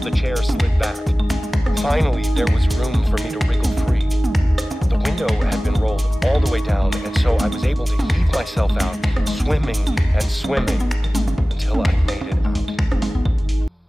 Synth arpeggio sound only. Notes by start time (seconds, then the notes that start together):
0.02 B3
1.19 G#3
1.30 G#3
1.43 G#3
1.54 G#3
1.66 G#4
1.77 G#3
1.90 B3
3.07 G#3
3.31 D#3
3.54 G#4
3.65 F#3
4.82 F#3
4.95 G#3
5.05 G#3
5.18 G#3
5.28 G#3
5.41 G#4
5.52 G#3
5.65 B3
6.69 F#3
6.82 G#3
6.93 G#3
7.05 G#3
7.16 G#3
7.29 G#4
7.40 G#3
7.52 B3
8.57 F#3
8.70 G#3
8.80 G#3
8.93 G#3
9.04 G#3
9.16 G#4
9.27 G#3
9.40 B3
10.44 F#3
10.57 G#3
10.80 B3
11.04 D#3
11.15 G#3
12.32 F#3
12.45 G#3
12.55 G#3
12.68 G#3
12.79 G#3
12.91 G#4
13.02 G#3
13.15 B3